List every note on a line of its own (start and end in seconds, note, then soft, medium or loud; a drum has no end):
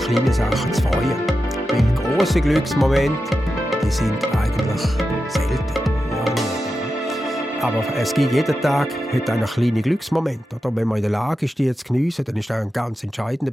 0.00 4.30 G3 medium
0.00 1.00 A3 medium
0.00 0.50 B3 medium
0.00 0.32 D4 medium
0.00 0.50 D4 medium
0.00 6.33 D4 medium
0.00 0.50 F4 medium
0.00 0.93 F4 medium
0.00 0.27 A4 medium
0.00 2.26 A4 medium
0.00 0.50 B4 medium
0.00 0.74 B4 loud
0.17 cross-stick medium
0.27 1.03 A4 medium
0.27 kick loud
0.42 1.28 D4 medium
0.52 1.01 B3 medium
0.52 1.01 D4 medium
0.52 1.01 F4 medium
0.52 1.01 G4 medium
0.52 cross-stick medium
0.52 low conga medium
0.67 high conga medium
0.78 kick loud
0.93 1.18 F4 medium
0.93 cross-stick medium
0.93 high conga medium
1.03 1.12 B3 medium
1.03 1.12 D4 medium
1.03 1.12 F4 medium
1.03 1.12 G4 medium
1.03 2.05 A4 medium
1.03 high conga medium
1.18 2.20 F4 medium
1.28 1.43 D4 medium
1.28 kick loud
1.28 cross-stick medium
1.44 1.66 B3 medium
1.44 1.69 D4 medium
1.44 1.66 D4 medium
1.44 1.66 F4 medium
1.44 1.66 G4 medium
1.69 2.29 B3 medium
1.69 2.30 D4 medium
1.69 2.29 D4 medium
1.69 2.29 F4 medium
1.69 2.29 G4 medium
1.69 cross-stick medium
1.79 kick loud
1.79 low conga medium
2.05 3.32 A4 medium
2.20 3.53 F4 medium
2.20 cross-stick medium
2.30 6.33 C3 medium
2.30 2.70 D4 medium
2.30 kick loud
2.56 2.65 A#3 medium
2.56 2.64 D4 medium
2.56 2.64 E4 medium
2.56 2.65 A4 medium
2.56 cross-stick medium
2.56 low conga medium
2.71 4.39 D4 medium
2.71 high conga medium
2.81 kick loud
2.96 cross-stick medium
2.96 high conga medium
3.07 5.06 A3 medium
3.07 4.57 A#3 medium
3.07 4.57 D4 medium
3.07 4.57 E4 medium
3.07 4.57 C5 medium
3.07 high conga medium
3.32 3.72 A4 medium
3.32 kick loud
3.32 cross-stick medium
3.47 3.97 E4 medium
3.47 high conga medium
3.57 4.76 C5 loud
3.72 4.33 A4 medium
3.72 cross-stick medium
3.83 kick loud
3.98 4.99 E4 medium
3.98 high conga medium
4.23 cross-stick medium
4.34 5.09 A4 medium
4.34 6.35 A4 medium
4.34 kick loud
4.34 high conga medium
4.49 5.35 D4 medium
4.59 5.07 A#3 medium
4.59 5.07 D4 medium
4.59 5.07 E4 medium
4.59 5.07 A4 medium
4.59 cross-stick medium
4.59 low conga loud
4.74 high conga medium
4.84 kick loud
5.00 5.25 E4 medium
5.00 cross-stick medium
5.00 high conga medium
5.10 5.19 A#3 medium
5.10 5.19 D4 medium
5.10 5.19 E4 medium
5.10 5.86 A4 medium
5.10 5.19 A4 medium
5.10 high conga medium
5.10 low conga medium
5.25 6.82 E4 medium
5.35 5.50 D4 medium
5.35 kick loud
5.35 cross-stick medium
5.50 5.72 A#3 medium
5.50 6.26 D4 medium
5.50 5.72 D4 medium
5.50 5.72 E4 medium
5.50 5.72 A4 medium
5.61 kick medium
5.76 7.75 A3 medium
5.76 6.36 A#3 medium
5.76 6.36 D4 medium
5.76 6.36 E4 medium
5.76 6.36 A4 medium
5.76 cross-stick medium
5.86 7.18 A4 medium
5.86 kick loud
5.86 low conga medium
6.11 7.91 C4 medium
6.26 6.36 D4 medium
6.26 cross-stick medium
6.37 9.41 D3 medium
6.37 9.41 A3 medium
6.37 9.41 C4 medium
6.37 8.05 D4 medium
6.37 9.41 D4 medium
6.37 9.41 F4 medium
6.37 9.41 A4 medium
6.37 9.41 E5 medium
6.37 snare loud
6.37 crash medium